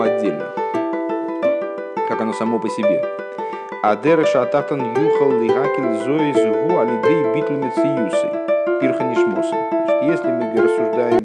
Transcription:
X:1
M:4/4
L:1/16
Q:"Swing 16ths" 1/4=86
K:Gmix
V:1 name="Ukulele"
d G B A G B A B d G B A G B A B | d G B A G B A B d G B A G B A B | c E B A E B A B c E B A E B d E | d F E A F E A E d F E A F E A E |]
V:2 name="Nylon-string guitar"
G4 E4 D6 z2 | z12 A3 G- | G4 A4 A6 z2 | z12 A3 G |]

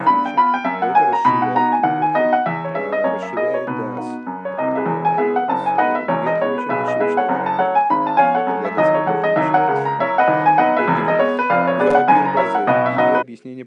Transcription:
X:1
M:4/4
L:1/8
Q:"Swing" 1/4=200
K:B
V:1 name="Upright piano"
b =g b g e f ^g a | b f a g f g d f | e c e d c e d c | B4- B c d [GBe]- |
[K:E] [GBe] g [GBe] f a g [Bdf] e | c d c B [GBe] d [GBe] [Acf]- | [Acf] a [Acf] g b a [c^eg] [Acf]- | [Acf] e d c [Acf] d e [^Acf]- |
[K:B] [Acf] a [Ace] [Bdf]2 g [Bdf] [GBe]- | [GBe] d c B [_c=d=f] ^c [_A_cd] ^f | g a [Ace] f [FBd] e [FBd] B |]
V:2 name="Upright piano" clef=bass
[=G,,B,]2 [B,=F]2 [^F,,A,]2 [A,C^F]2 | [B,,D]2 [B,DF]2 D,,2 [B,DF]2 | E,,2 [G,CG]2 [F,,A,]2 [A,EG]2 | [B,,D]2 [B,DF]2 F,,2 [=C,,=C,]2 |
[K:E] [E,,,E,,]2 [G,B,E]2 [F,,,F,,]2 [A,B,D]2 | [E,,,E,,]2 [G,B,E]2 [B,,,B,,]2 [G,B,E]2 | [F,,,F,,]2 [F,A,C]2 [G,,,G,,]2 [^E,B,C]2 | [F,,A,]2 [D,,F,]2 [E,,G,]2 [D,,F,]2 |
[K:B] [C,,C,]2 [F,A,E]2 [D,,,D,,]2 [F,B,D]2 | [E,,,E,,]2 [G,B,]2 [=F,,,=F,,]2 [_A,_C=D]2 | [F,,,F,,]2 [F,CE]2 [B,,,B,,]2 [F,B,D]2 |]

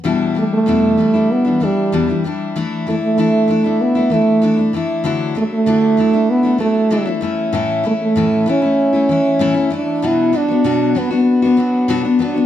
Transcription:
X:1
M:4/4
L:1/16
Q:1/4=96
K:Bm
V:1 name="Steel-string acoustic guitar"
[E,,B,,E,G,DE]2 [E,G,DE]2 [E,,B,,E,G,DE]2 [E,G,DE] [E,G,DE]2 [E,G,DE] [E,G,DE]2 [E,,B,,E,G,DE] [E,G,DE] [E,G,DE]2 | [E,A,DE]2 [E,A,DE]2 [E,A,DE]2 [E,A,DE] [A,DE]2 [A,DE] [E,A,DE]2 [E,A,DE] [A,DE] [E,A,DE]2 | [D,F,A,DE]2 [F,A,DE]2 [D,F,A,DE]2 [F,A,DE] [A,DE]2 [A,DE] [F,A,DE]2 [D,F,A,DE] [A,DE] [E,A,CE]2 | [A,,E,A,CE]2 [E,A,CE]2 [A,,E,A,CE]2 [E,A,CE] [A,CE]2 [A,CE] [E,A,CE]2 [A,,E,A,CE] [A,CE] [E,A,E]2 |
[B,,F,B,DF]2 [F,B,DF] [B,DF] [B,,F,B,DF]2 [F,B,DF] [B,DF]2 [B,DF] [F,B,DF]2 [B,,F,B,DF] [B,DF] [F,B,DF] [B,DF] |]
V:2 name="French horn"
z2 A, A,4- A, B,2 G,4 z2 | z2 A, A,4- A, B,2 A,4 z2 | z2 A, A,4- A, B,2 A,4 z2 | z2 A, A,3 C8 D2 |
E2 D4 B, B,6- B, D2 |]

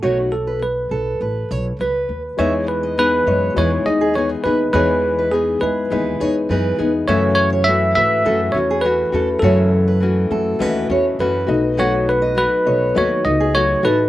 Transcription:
X:1
M:4/4
L:1/16
Q:1/4=102
K:E
V:1 name="Steel-string acoustic guitar"
c z2 B z2 A2 B2 c z B3 z | e z2 d z2 c2 B z2 G z2 B z | c z2 B z2 G2 B2 c z B3 z | e z2 c z2 B2 A z2 G z2 A z |
c z2 B z2 A2 B2 c z B3 z | f z2 d z2 c2 B z2 G z2 A z |]
V:2 name="Tine electric piano"
F2 A2 B8 B4 | c2 B2 B4 c2 d2 c2 B2 | B4 G2 B8 z2 | c2 c2 e2 e4 c2 B4 |
A8 z4 B4 | c2 B2 B4 c2 d2 c2 B2 |]
V:3 name="Upright piano"
z16 | [G,Ed]4 z2 [G,Ed]2 [G,Ed]6 z2 | [G,Ed]4 z2 [G,Ed]2 [G,Ed]6 z2 | [A,Fe]4 z2 [A,Fe]2 [A,Fe]6 z2 |
[A,Fe]4 z2 [A,FA]2 [A,Fde]6 [B,Ad]2- | [B,Ad]4 z2 [B,Ad]2 [B,Ad]6 z2 |]
V:4 name="Nylon-string guitar"
[B,,F,A,DF]2 [B,,F,]2 [B,,F,]2 [B,,F,]2 z2 [B,,F,]2 [B,,F,]2 z2 | [E,B,DG]4 [E,B,DG]4 [E,B,DG]2 [B,DG]2 [E,B,DG]2 [B,DG]2 | [E,B,DG]4 [E,B,DG]4 [E,B,DG]2 [B,DG]2 [E,B,DG]2 [B,DG]2 | [F,,C,E,A,CF]4 [E,A,CF]4 [E,A,CF]2 [E,A,CF]2 [E,A,CF]2 [E,A,CF]2 |
[F,,C,E,A,CF]4 [E,A,CF]4 [E,A,CF]2 [E,A,CF]2 [E,A,CF]2 [A,DF]2 | [B,,F,A,DF]4 [F,A,DF]4 [F,A,DF]2 [A,DF]2 [F,A,DF]2 [A,DF]2 |]
V:5 name="Upright bass" clef=bass
B,,,6 B,,,2 A,,,2 B,,,2 C,,2 D,,2 | E,,6 F,,2 E,,2 D,,4 D,,2 | E,,6 E,,2 D,,2 E,,2 F,,2 E,,2 | F,,6 G,,2 F,,2 E,,4 E,,2 |
F,,6 F,,2 D,,2 E,,2 F,,2 B,,,2- | B,,,6 B,,,2 D,,2 C,,4 A,,,2 |]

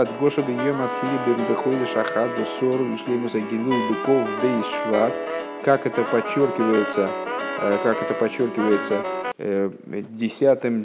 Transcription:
X:1
M:4/4
L:1/8
Q:"Swing" 1/4=180
K:Emix
V:1 name="Tenor saxophone"
z3 D B,4 | =G, D, E,6 | z6 B =G | E =G D B, D =G, E, E, |
z3 B, C G, F, B, | C G, F, B, C G, F, E,- | E, z2 B, C =G, F, B, |]
V:2 name="Steel-string acoustic guitar" clef=bass
[E,,B,,E,G,DE] [E,G,DE] [E,,B,,E,G,DE] [E,G,DE] [E,G,DE] [E,G,DE] [E,,B,,E,G,DE] [E,G,DE] | [E,,B,,E,G,DE] [E,G,DE] [E,,B,,E,G,DE] [E,G,DE] [E,G,DE] [E,G,DE] [E,,B,,E,G,DE] [E,G,DE] | [A,,E,=G,CE] [G,CE] [A,,E,G,CE] [G,CE] [E,G,CE] [G,CE] [A,,E,G,CE] [G,CE] | [E,,B,,E,G,DE] [E,G,DE] [E,,B,,E,G,DE] [E,G,DE] [E,G,DE] [E,G,DE] [E,,B,,E,G,DE] [E,G,DE] |
[E,,B,,E,G,DE] [E,G,DE] [E,G,DE] [E,G,DE] [E,,B,,E,G,DE] [E,G,DE] [E,G,DE] [E,G,DE] | [E,,B,,E,G,DE] [E,G,DE] [E,G,DE] [E,G,DE] [E,,B,,E,G,DE] [E,G,DE] [E,G,DE] [E,G,DE] | [A,,E,=G,CE] [G,CE] [E,G,CE] [G,CE] [A,,E,G,CE] [G,CE] [E,G,CE] [G,CE] |]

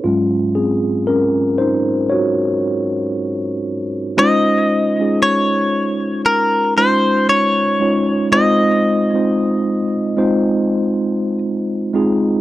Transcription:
X:1
M:4/4
L:1/16
Q:"Swing 16ths" 1/4=58
K:Db
V:1 name="Clean electric guitar"
z16 | e4 d4 B2 c2 d4 | e12 z4 |]
V:2 name="Tine electric piano"
[A,F]2 [CA]2 [DB]2 [Ec]2 [Gd]6 z2 | [A,DEFc]2 z [A,DEFA]4- [A,DEFA] z2 [A,DEFc]3 z [A,DEFd] z | [A,CEFc]2 z [A,CEFc]3 z [A,CEFc]4- [A,CEFc] z2 [A,CEFA] z |]
V:3 name="Tine electric piano" clef=bass
[A,,G,D]6 z8 z2 | z16 | z16 |]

